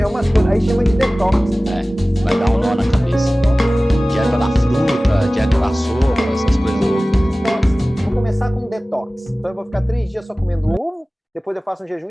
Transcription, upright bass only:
0.22 F1
0.36 F#1
1.33 G#1
1.98 F#1
2.47 A#1
2.80 A#1
2.94 B1
3.91 C#2
4.56 A#1
4.89 muted upright bass stroke
5.05 G#1
5.38 C#2
5.52 D#2
6.49 D#2
6.82 D#3
7.14 D#2
7.63 E2
7.79 E1
7.97 F#1
8.12 G#1
8.61 muted upright bass stroke
9.09 muted upright bass stroke
9.26 B1
9.73 B1
10.37 F#1
10.70 A1

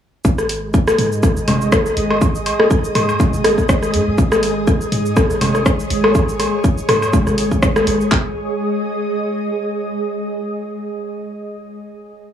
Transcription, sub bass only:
0.25 G#1
0.99 G#2
1.23 G#1
1.37 G#1
1.97 G#1
2.95 G#2
3.33 G#1
3.94 G#2
4.07 D#1
4.18 G#1
4.92 G#2
5.17 G#1
5.30 G#1
5.90 G#1
6.89 G#2
7.27 G#1
7.87 G#1
8.12 G#1

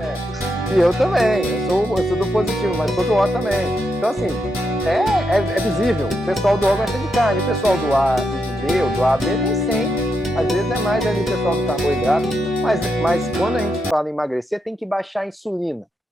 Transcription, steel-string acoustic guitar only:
1.20 F#4
1.70 G4
1.97 F#4
2.48 A#4
2.88 B4
5.07 E4
6.11 G4
6.36 B4
6.87 A#4
7.14 B4
7.65 G4
8.17 G4
8.69 G4
9.22 D4
10.25 F#4
10.50 B4
11.01 A#4
11.27 B4
11.78 F#4
12.24 G4
12.31 F#4
12.83 F#4
13.35 E4

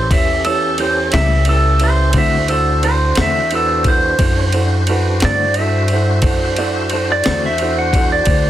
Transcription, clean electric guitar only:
1.14 A2 G3 C#4 E4
2.14 D3 A3 C4 F#4
3.18 D3 A3 C4 F#4
5.22 D3 A3 C4 F#4
7.25 D3 A3 C4 F#4

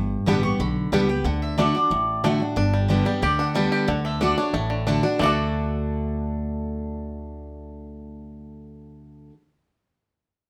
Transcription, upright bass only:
Already playing: G1
0.26 A1
0.59 B1
0.92 C#2
1.24 D2
1.91 A1
2.56 G1
3.22 D2
3.88 D2
4.54 A1
5.20 D2

